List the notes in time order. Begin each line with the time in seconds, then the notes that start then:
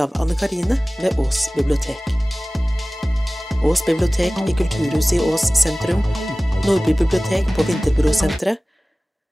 0.15 A4, kick, closed hi-hat
0.28 open hi-hat
0.39 open hi-hat
0.52 closed hi-hat
0.61 E5, kick, closed hi-hat
0.76 closed hi-hat
0.87 open hi-hat
1.00 closed hi-hat
1.11 kick, closed hi-hat
1.24 closed hi-hat
1.35 open hi-hat
1.48 C6, closed hi-hat
1.59 kick, closed hi-hat
1.83 open hi-hat
2.07 kick, closed hi-hat
2.20 closed hi-hat
2.31 open hi-hat
2.44 closed hi-hat
2.55 kick, closed hi-hat
2.68 closed hi-hat
2.79 open hi-hat
2.92 closed hi-hat
3.03 kick, closed hi-hat
3.16 closed hi-hat
3.27 open hi-hat
3.40 closed hi-hat
3.51 kick, closed hi-hat
3.75 open hi-hat
3.99 A2, kick, closed hi-hat
4.12 open hi-hat
4.23 A3, open hi-hat
4.36 G3, closed hi-hat
4.47 A2, kick, closed hi-hat
4.60 E3, closed hi-hat
4.71 A2, open hi-hat
4.84 C3, closed hi-hat
4.94 A3 B5, kick, closed hi-hat
5.08 A2, closed hi-hat
5.19 A3, open hi-hat
5.32 closed hi-hat
5.43 A2, kick, closed hi-hat
5.67 open hi-hat
5.80 A2
5.91 A2, kick, closed hi-hat
6.04 A2, closed hi-hat
6.15 A3, open hi-hat
6.28 A2, closed hi-hat
6.39 kick, closed hi-hat
6.52 G2, closed hi-hat
6.63 A2, open hi-hat
6.76 A2, closed hi-hat
6.87 A3, kick, closed hi-hat
7.00 A1, closed hi-hat
7.11 A2, open hi-hat
7.24 A2, closed hi-hat
7.35 G3, kick, closed hi-hat
7.48 A2, snare, closed hi-hat
7.59 A2, snare, open hi-hat
7.72 A3, snare
7.83 A1 A2, kick, closed hi-hat
7.96 mid tom
8.07 A3, cross-stick, closed hi-hat, open hi-hat
8.20 A1 G3, closed hi-hat
8.31 A2, kick, snare, clap, closed hi-hat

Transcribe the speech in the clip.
av Anne Karine ved Ås bibliotek. Ås bibliotek i Kulturhuset i Ås sentrum, Nordby bibliotek på Vinterbrosenteret,